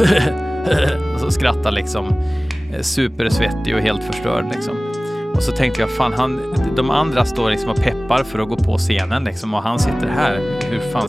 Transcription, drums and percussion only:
0.72 kick medium
0.88 finger snap loud
1.29 kick loud
2.10 kick loud
2.51 finger snap loud
3.32 kick loud
3.32 closed hi-hat medium
4.13 finger snap loud
4.13 closed hi-hat medium
4.52 closed hi-hat medium
4.94 closed hi-hat medium
5.34 kick loud
5.34 closed hi-hat medium
5.75 finger snap loud
5.75 closed hi-hat medium
6.17 closed hi-hat medium
6.56 kick loud
6.56 closed hi-hat medium
7.20 kick medium
7.37 finger snap loud
7.37 closed hi-hat medium
7.76 kick loud
7.76 closed hi-hat medium
8.18 closed hi-hat medium
8.58 kick loud
8.58 closed hi-hat medium
8.99 finger snap loud
8.99 closed hi-hat medium
9.41 closed hi-hat medium
9.80 kick loud
9.80 closed hi-hat medium
10.61 finger snap loud
10.61 closed hi-hat medium
11.01 closed hi-hat medium

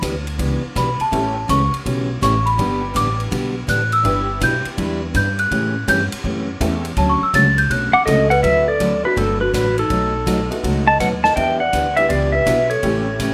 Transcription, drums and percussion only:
0.02 kick soft
0.02 hi-hat pedal medium
0.02 ride medium
0.27 ride soft
0.39 kick soft
0.39 ride medium
0.76 kick soft
0.76 hi-hat pedal medium
0.76 ride medium
1.00 ride soft
1.12 kick soft
1.12 ride medium
1.49 kick soft
1.49 hi-hat pedal medium
1.49 ride medium
1.74 ride soft
1.86 kick soft
1.86 ride medium
2.22 kick soft
2.22 hi-hat pedal medium
2.22 ride medium
2.47 ride soft
2.59 kick soft
2.59 ride medium
2.95 kick soft
2.95 hi-hat pedal medium
2.95 ride medium
3.20 ride soft
3.32 kick soft
3.32 ride medium
3.68 kick soft
3.68 hi-hat pedal medium
3.68 ride medium
3.92 ride soft
4.05 kick soft
4.05 ride medium
4.41 kick soft
4.41 hi-hat pedal medium
4.41 ride medium
4.65 ride soft
4.78 kick soft
4.78 ride medium
5.14 kick soft
5.14 hi-hat pedal medium
5.14 ride medium
5.39 ride soft
5.51 kick soft
5.51 ride medium
5.88 kick soft
5.88 hi-hat pedal medium
5.88 ride medium
6.12 ride medium
6.24 kick soft
6.61 kick soft
6.61 hi-hat pedal medium
6.61 ride medium
6.85 ride medium
6.96 kick soft
6.96 ride medium
7.34 kick soft
7.34 hi-hat pedal medium
7.34 ride medium
7.58 ride medium
7.70 kick soft
7.70 ride medium
8.07 kick soft
8.07 hi-hat pedal medium
8.07 ride medium
8.31 ride soft
8.44 kick soft
8.44 ride medium
8.80 kick soft
8.80 hi-hat pedal medium
8.80 ride medium
9.17 kick soft
9.17 ride medium
9.54 kick soft
9.54 hi-hat pedal medium
9.54 ride medium
9.78 ride soft
9.90 kick soft
9.90 ride medium
10.27 kick soft
10.27 hi-hat pedal medium
10.27 ride medium
10.52 ride soft
10.64 kick soft
10.64 ride medium
11.00 kick soft
11.00 hi-hat pedal medium
11.00 ride medium
11.24 snare soft
11.37 kick soft
11.37 ride medium
11.73 kick soft
11.73 hi-hat pedal medium
11.73 ride medium
11.97 ride soft
12.10 kick soft
12.10 ride medium
12.47 kick soft
12.47 hi-hat pedal medium
12.47 ride medium
12.70 ride soft
12.83 kick soft
12.83 ride medium
13.20 kick soft
13.20 hi-hat pedal medium
13.20 ride medium

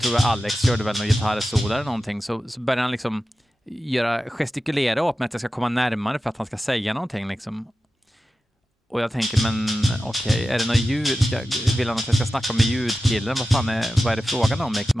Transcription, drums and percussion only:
0.03 shekere medium
0.18 shekere medium
0.49 shekere medium
0.64 shekere medium
0.95 shekere medium
1.10 shekere medium
1.41 shekere medium
1.55 shekere medium
9.22 shekere medium
9.37 shekere medium
9.68 shekere medium
9.83 shekere medium
10.14 shekere medium
10.29 shekere medium
10.59 shekere medium
10.74 shekere medium
11.05 shekere medium
11.21 shekere medium
11.52 shekere medium
11.67 shekere medium
11.97 shekere medium
12.13 shekere medium
12.43 shekere medium
12.59 shekere medium
12.89 shekere medium
13.05 shekere medium
13.36 shekere medium
13.51 shekere medium
13.82 shekere medium
13.97 shekere medium
14.28 shekere medium
14.43 shekere medium
14.74 shekere soft

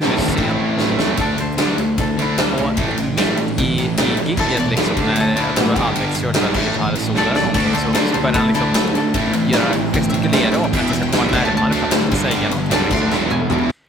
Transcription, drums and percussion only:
0.09 snare soft
0.18 kick medium
0.28 kick medium
0.37 kick medium
0.37 crash medium
0.79 snare medium
0.99 snare loud
1.17 kick loud
1.17 ride medium
1.38 ride medium
1.58 snare loud
1.58 ride medium
1.78 ride medium
1.98 kick loud
1.98 ride medium
2.19 ride medium
2.38 snare loud
2.38 ride loud
2.58 ride medium
2.77 kick loud
2.77 ride medium
2.98 ride medium
3.17 snare loud
3.17 ride medium
3.37 ride medium
3.58 kick loud
3.58 ride medium
3.78 snare soft
3.78 ride medium
3.97 snare loud
3.97 ride loud
4.17 ride medium
4.37 kick loud
4.37 crash medium
4.57 ride medium
4.77 snare loud
4.77 ride medium
4.97 kick loud
4.97 ride medium
5.16 ride medium
5.37 ride medium
5.56 snare loud
5.56 ride loud
5.76 kick medium
5.76 ride medium
5.95 ride medium
6.15 ride medium
6.34 snare loud
6.34 ride medium
6.54 kick medium
6.54 crash medium
6.95 snare soft
6.95 ride medium
7.15 snare medium
7.35 snare medium
7.54 kick loud
7.54 crash medium
7.75 ride medium
7.95 snare loud
7.95 ride loud
8.14 ride medium
8.34 kick loud
8.34 ride medium
8.55 ride medium
8.74 snare loud
8.74 ride loud
8.95 snare soft
8.95 ride medium
9.14 kick loud
9.14 ride loud
9.33 ride medium
9.53 snare loud
9.53 ride loud
9.73 ride medium
9.94 kick loud
9.94 ride medium
10.14 ride medium
10.33 snare loud
10.33 ride loud
10.54 snare soft
10.54 ride medium
10.73 kick loud
10.73 crash medium
10.93 ride medium
11.12 snare loud
11.12 ride loud
11.33 kick loud
11.33 crash medium
11.72 snare soft
11.72 ride medium
11.91 snare loud
11.91 ride loud
12.11 kick loud
12.11 snare soft
12.11 ride medium
12.31 ride loud
12.51 ride medium
12.71 snare loud
12.71 ride loud
12.90 kick loud
12.90 crash loud
13.12 snare medium
13.30 high tom medium
13.50 mid tom loud

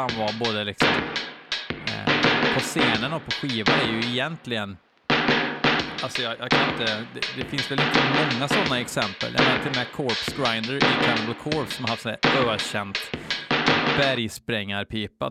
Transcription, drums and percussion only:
0.09 kick loud
0.09 closed hi-hat medium
0.28 closed hi-hat soft
0.44 closed hi-hat medium
0.80 snare loud
0.80 closed hi-hat medium
0.99 kick medium
1.16 closed hi-hat medium
1.52 closed hi-hat medium
1.70 kick medium
1.87 closed hi-hat medium
2.07 snare soft
2.23 snare loud
2.23 closed hi-hat medium
2.43 snare soft
2.59 closed hi-hat medium
2.79 snare soft
2.95 kick loud
2.95 closed hi-hat medium
3.31 closed hi-hat medium
3.49 closed hi-hat soft
3.66 snare loud
3.66 closed hi-hat medium
3.85 kick medium
4.02 closed hi-hat medium
5.10 snare medium
5.28 snare medium
5.64 snare medium
5.79 kick loud
5.79 closed hi-hat medium
5.98 closed hi-hat soft
6.15 closed hi-hat medium
6.51 snare loud
6.51 closed hi-hat medium
6.70 kick medium
6.87 closed hi-hat medium
7.22 closed hi-hat medium
7.41 kick medium
7.58 closed hi-hat medium
7.78 snare soft
7.94 snare loud
7.94 closed hi-hat medium
8.14 snare medium
8.31 closed hi-hat medium
8.51 snare soft
8.66 kick loud
8.66 closed hi-hat medium
9.02 closed hi-hat medium
9.21 closed hi-hat soft
9.38 snare loud
9.38 closed hi-hat medium
9.56 kick medium
9.74 closed hi-hat medium
10.09 open hi-hat medium
10.28 kick medium
10.45 closed hi-hat medium
10.63 closed hi-hat soft
10.81 snare loud
10.81 closed hi-hat medium
11.01 snare soft
11.16 closed hi-hat medium
11.52 kick loud
11.52 closed hi-hat medium
11.70 closed hi-hat soft
11.87 closed hi-hat medium
12.23 snare loud
12.23 closed hi-hat medium
12.42 kick medium
12.59 closed hi-hat medium
12.95 closed hi-hat medium
13.14 kick medium
13.30 closed hi-hat medium
13.51 snare soft
13.66 snare loud
13.66 closed hi-hat medium
13.87 snare soft
14.02 closed hi-hat medium

